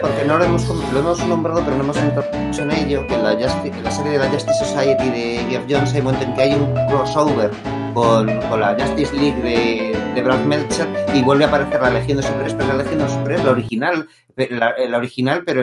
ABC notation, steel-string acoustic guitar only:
X:1
M:4/4
L:1/16
Q:"Swing" 1/4=158
K:G
V:1 name="Steel-string acoustic guitar"
[^C,E,A,^CG]2 z2 [C,E,A,CG] z3 [C,E,A,CG]2 z2 [C,E,A,CG] z3 | [D,F,A,DF]2 z2 [D,F,A,DF] z3 [D,F,A,DF]2 z2 [D,F,A,DF] z3 | [E,G,DEB]2 z2 [E,G,DEB] z3 [E,G,DEB]2 z2 [E,G,DEB] z3 | [D,F,B,DG]2 z2 [D,F,B,DG] z3 [D,F,B,DG]2 z2 [D,F,B,DG] z3 |
[D,^G,B,E^G]2 z2 [D,G,B,EG] z3 [D,G,B,EG]2 z2 [D,G,B,EG] z3 | [^C,E,A,^CG]2 z2 [C,E,A,CG] z3 [C,E,A,CG]2 z2 [C,E,A,CG] z3 | [D,A,CFA]2 z2 [D,A,CFA] z3 [D,A,CFA]2 z2 [D,A,CFA] z3 | [D,F,B,DG]2 z2 [D,F,B,DG] z3 [D,F,B,DG]2 z2 [D,F,B,DG] z3 |
[^C,E,A,^CG]2 z2 [C,E,A,CG] z3 [C,E,A,CG]2 z2 [C,E,A,CG] z3 |]